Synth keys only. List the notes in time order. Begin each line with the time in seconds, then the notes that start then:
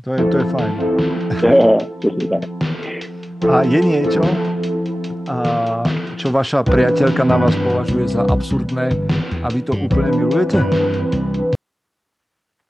0.17 F3 C4 E4 A4
0.78 F3 C4 E4 A4
3.41 F3 C4 E4 A4
4.03 F3 C4 E4 A4
6.66 E3 C4 D4 B4
7.27 E3 C4 D4 B4
9.90 E3 C4 D4 B4
10.51 E3 C4 D4 B4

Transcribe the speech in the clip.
To je, to je fajn. A je niečo, a čo vaša priateľka na vás považuje za absurdné a vy to úplne milujete?